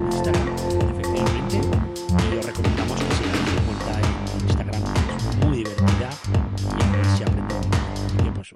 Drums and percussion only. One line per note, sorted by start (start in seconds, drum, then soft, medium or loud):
0.11 open hi-hat loud
0.11 cabasa medium
0.24 closed hi-hat medium
0.24 cabasa soft
0.34 kick loud
0.34 clap loud
0.34 closed hi-hat medium
0.34 cabasa soft
0.47 cross-stick medium
0.58 open hi-hat loud
0.58 cabasa medium
0.70 closed hi-hat medium
0.70 cabasa soft
0.81 kick loud
0.81 closed hi-hat medium
0.81 cabasa soft
1.04 cross-stick medium
1.04 open hi-hat loud
1.04 cabasa medium
1.17 open hi-hat medium
1.17 cabasa soft
1.27 kick loud
1.27 clap loud
1.27 closed hi-hat medium
1.27 cabasa soft
1.50 open hi-hat loud
1.50 cabasa medium
1.63 closed hi-hat medium
1.63 cabasa medium
1.73 kick loud
1.73 closed hi-hat medium
1.73 cabasa soft
1.96 open hi-hat loud
1.96 cabasa medium
2.09 closed hi-hat medium
2.09 cabasa soft
2.19 kick loud
2.19 clap loud
2.19 closed hi-hat medium
2.19 cabasa soft
2.32 cross-stick medium
2.42 open hi-hat loud
2.42 cabasa medium
2.55 closed hi-hat medium
2.55 cabasa soft
2.65 kick loud
2.65 snare medium
2.65 closed hi-hat medium
2.65 cabasa soft
2.78 snare medium
2.88 open hi-hat loud
2.88 cabasa medium
3.01 snare medium
3.01 closed hi-hat medium
3.01 cabasa soft
3.11 kick loud
3.11 snare medium
3.11 clap loud
3.11 closed hi-hat medium
3.11 cabasa soft
3.24 snare medium
3.35 snare loud
3.35 open hi-hat loud
3.35 cabasa medium
3.47 snare medium
3.47 closed hi-hat medium
3.47 cabasa soft
3.58 kick loud
3.58 closed hi-hat medium
3.58 crash medium
3.81 cross-stick medium
3.81 open hi-hat loud
3.94 closed hi-hat medium
4.04 kick loud
4.04 clap loud
4.04 closed hi-hat medium
4.27 open hi-hat loud
4.40 closed hi-hat medium
4.50 kick loud
4.50 closed hi-hat medium
4.73 open hi-hat loud
4.86 open hi-hat medium
4.96 kick loud
4.96 clap loud
4.96 closed hi-hat soft
5.09 cross-stick medium
5.19 open hi-hat loud
5.32 closed hi-hat medium
5.42 kick loud
5.42 closed hi-hat medium
5.65 cross-stick medium
5.65 open hi-hat loud
5.78 cross-stick medium
5.78 closed hi-hat medium
5.88 kick loud
5.88 clap loud
5.88 closed hi-hat medium
6.11 open hi-hat loud
6.24 closed hi-hat medium
6.34 kick loud
6.34 closed hi-hat medium
6.58 open hi-hat loud
6.70 closed hi-hat medium
6.81 kick loud
6.81 clap loud
6.81 closed hi-hat soft
6.94 cross-stick medium
7.04 open hi-hat loud
7.17 closed hi-hat medium
7.27 kick loud
7.27 closed hi-hat medium
7.50 cross-stick medium
7.50 open hi-hat loud
7.63 closed hi-hat medium
7.73 kick loud
7.73 clap loud
7.73 closed hi-hat soft
7.96 open hi-hat loud
8.09 closed hi-hat medium
8.19 kick loud
8.19 closed hi-hat medium